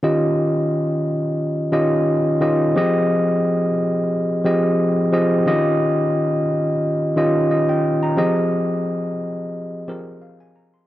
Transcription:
tine electric piano
0.03 D#3 C#4 F4 G4 D#5
1.72 D#3 C#4 F4 G4 D#5
2.40 D#3 C#4 F4 G4 D#5
2.76 F3 C4 G4 G#4 D#5
4.44 F3 C4 G4 G#4 D#5
5.12 F3 C4 G4 G#4 D#5
5.46 D#3 C#4 F4 G4 D#5
7.16 D#3 C#4 F4 G4 D#5
7.51 D#5
7.69 G5
8.03 A#5
8.17 F3 C4 G4 G#4 D#5
9.88 F3 C4 G4 G#4 A#4
10.22 F5
10.40 G#5
10.56 A#5
10.74 C6

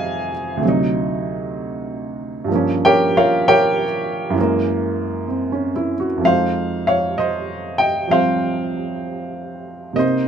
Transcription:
upright piano
Already playing: F2 C3 G#3 D#4 F4 G#4 C5 D#5 F5 G#5
0.57 D2
0.61 C3 F#3
0.68 D#4
2.44 G2 F3
2.51 A#3 C#4
2.85 G4 A#4 C#5 G5
3.17 F4 A#4 C#5 F5
3.48 G4 A#4 C#5 G5
4.30 F#2 E3
4.38 G#3 A#3
5.28 C4
5.52 C#4
5.76 E4
6.00 F#4
6.17 F2 F3
6.24 G#3 C5 F5
6.28 D#4
6.87 C#5 F5
7.18 C5 D#5
7.78 D#5 G5
8.07 F3 G3 C4 F5
8.12 C5
9.93 C3 A#3 C4 D#5
9.99 D#4 C5

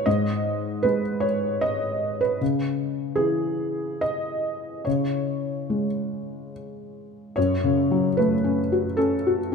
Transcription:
felt piano
Already playing: D#3
0.06 G#2 D#5
0.83 G#3 B4
1.20 C#5
1.61 D#5
2.21 B4
2.41 C#3
3.16 E3 G#4
4.01 D#5
4.85 C#3 C#5
5.70 G#3
7.36 F#2 C#5
7.64 C#3
7.91 F#3
8.17 A3 B4
8.44 C#4
8.72 F#4
8.97 C#4 A4
9.27 F#4

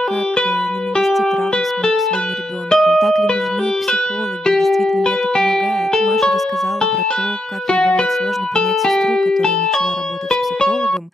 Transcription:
clean electric guitar
0.08 G4
0.37 B4
0.96 G4
1.53 B4
1.84 A4
2.13 B4
2.72 D#5
3.29 B4
3.59 G4
3.88 B4
4.46 G4
5.06 B4
5.35 G4
5.93 A4
6.23 C#5
6.81 A4
7.11 B4
7.69 F#4
7.99 B4
8.56 A4
8.85 G4
9.44 A4
9.74 C#5
10.31 B4
10.61 C#5

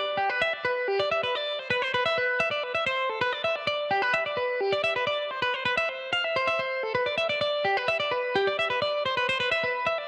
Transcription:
clean electric guitar
Already playing: D5
0.17 G4
0.30 B4
0.42 E5
0.53 D5
0.65 B4
0.88 G4
1.00 D5
1.11 E5
1.23 B4
1.35 D5
1.59 C5
1.71 B4
1.82 C5
1.94 B4
2.06 E5
2.18 B4
2.40 E5
2.51 D5
2.64 B4
2.75 E5
2.87 C5
3.10 A4
3.21 B4
3.33 D5
3.44 E5
3.56 D5
3.67 D5
3.91 G4
4.02 B4
4.14 E5
4.26 D5
4.37 B4
4.61 G4
4.72 D5
4.84 E5
4.96 B4
5.07 D5
5.31 C5
5.42 B4
5.54 C5
5.65 B4
5.77 E5
5.89 C5
6.13 F5
6.24 E5
6.36 C5
6.47 E5
6.59 C5
6.83 A4
6.95 B4
7.06 D5
7.18 E5
7.29 D5
7.41 D5
7.65 G4
7.77 B4
7.88 E5
8.00 D5
8.11 B4
8.36 G4
8.47 D5
8.59 E5
8.70 B4
8.82 D5
9.06 C5
9.17 B4
9.29 C5
9.40 B4
9.52 E5
9.64 B4
9.87 E5
9.98 D5

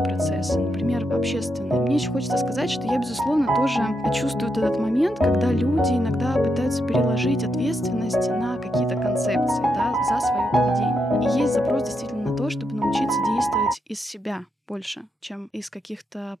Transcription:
grand piano
Already playing: F#2 B4 D#5 F#5
0.19 D#3 D#5
0.49 F#2 E4 A#4 C#5
0.81 C#3
1.10 A#3 E4 A#4 C#5
1.42 C#4
1.71 B2 F#4 B4 D#5
2.02 F#3
2.30 C#4 B4 C#5 F#5
2.61 F#3
2.88 G#5
3.19 A#5
3.47 C#3 E5 G#5 B5
3.76 G#3 G#5
4.04 C#3 B4 E5 G#5
4.34 G#3
4.62 E4 G#4 C#5
5.20 F#2 F#4 B4 D#5
5.49 D#3
5.77 F#2 A#4 C#5 F#5
6.07 C#3
6.35 A#3 G#4 A#4 C#5
6.65 C#4
6.94 B2 F#4 B4 D#5
7.23 F#3
7.53 D#4
7.83 F#3
8.13 F#4 C#5 D#5
8.30 F#5
8.74 B2 F#4 D#5
8.97 E5
9.06 D#5
9.15 C#5
9.25 D#5
9.34 B3 C#4 D#4 F#5
9.48 A#5
9.64 G#5
9.79 A#5
9.94 B5
10.08 G#5
10.23 F#5
10.38 A#5
10.52 B2 B4 D#5 G#5
10.68 G5
10.82 F#5
10.96 E5
11.11 G#3 B3 D#4 D#5
11.25 C#5
11.40 B4
11.54 C#5
11.68 G#4 B4 D#5
12.25 C#3
12.82 G#3 C#4 E4 A#5
12.95 G#5
13.09 B5
13.23 A#5
13.38 G#5
13.53 B5
13.66 A#5

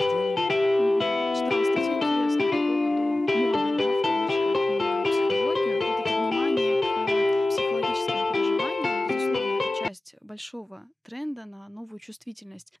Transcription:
clean electric guitar
0.00 G4 B4
0.37 F4 A4
0.50 E4 G4
1.00 B3 E4
1.51 E4 G4
1.76 C4 E4
2.01 D4 A4
2.40 E4 G4
2.52 D4 F4
3.28 E4 G4
3.54 D4 A4
3.79 G4 B4
4.04 E4 A4
4.29 E4 G4
4.55 G4 C5
4.80 F4 A4
5.05 E4 G4
5.30 G4 B4
5.55 G4 C5
5.81 F4 A4
6.06 E4 A4
6.32 E4 G4
6.57 G4 C5
6.82 F4 A4
7.08 E4 G4
7.58 G4 C5
7.83 F4 A4
8.08 F4 A4
8.34 E4 G4
8.59 A4 C5
8.84 F4 A4
9.09 C4 G4
9.34 G4 B4
9.60 A4 C5
9.85 A4

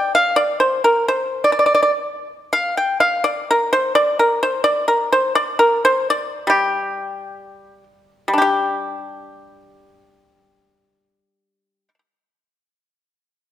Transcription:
pipa
Already playing: G5
0.15 F5
0.36 D5
0.60 C5
0.84 A#4
1.08 C5
1.44 D5
1.52 D5
1.59 D5
1.66 D5
1.75 D5
1.83 D5
2.53 F5
2.77 G5
3.00 F5
3.24 D5
3.51 A#4
3.73 C5
3.95 D5
4.19 A#4
4.43 C5
4.64 D5
4.88 A#4
5.12 C5
5.35 D5
5.59 A#4
5.85 C5
6.10 D5
6.47 G3 G4
8.28 G3
8.33 D4
8.38 G4

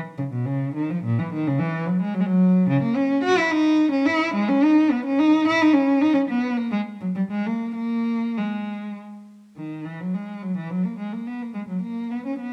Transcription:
cello
0.18 C#3
0.32 B2
0.46 C#3
0.74 D#3
0.90 F3
1.04 A#2
1.18 E3
1.33 D#3
1.47 C#3
1.59 E3
1.87 F#3
2.01 G#3
2.14 F#3
2.20 G#3
2.26 F#3
2.69 C#3
2.83 A#3
2.96 C#4
3.23 F#4
3.38 E4
3.51 D#4
3.92 C#4
4.06 E4
4.34 G#3
4.49 C#4
4.64 D#4
4.91 B3
5.05 C#4
5.19 D#4
5.47 E4
5.62 D#4
5.73 C#4
6.01 D#4
6.14 C#4
6.29 B3
6.57 A#3
6.72 G#3
7.01 F#3
7.15 G3
7.31 G#3
7.46 A#3
7.76 A#3
8.37 G#3
9.56 D#3
9.85 E3
10.00 F#3
10.14 G#3
10.43 F#3
10.57 E3
10.70 F#3
10.85 A#3
10.99 G#3
11.13 A#3
11.27 B3
11.42 A#3
11.54 G#3
11.69 F#3
11.82 A#3
12.11 B3
12.26 C#4
12.39 B3

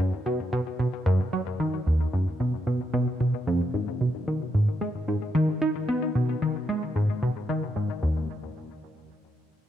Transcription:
synth arpeggio sound
0.00 F#2
0.26 B2
0.53 B2
0.79 B2
1.06 F#2
1.33 F#3
1.60 D#3
1.87 D#2
2.13 F#2
2.40 B2
2.67 B2
2.94 B2
3.21 B2
3.47 F2
3.74 G#2
4.01 B2
4.28 D#3
4.54 G#2
4.81 G#3
5.08 G#2
5.35 D#3
5.62 D#4
5.88 B3
6.15 B2
6.42 D#3
6.69 G#3
6.96 G#2
7.22 B2
7.49 D#3
7.76 G#2
8.03 D#2

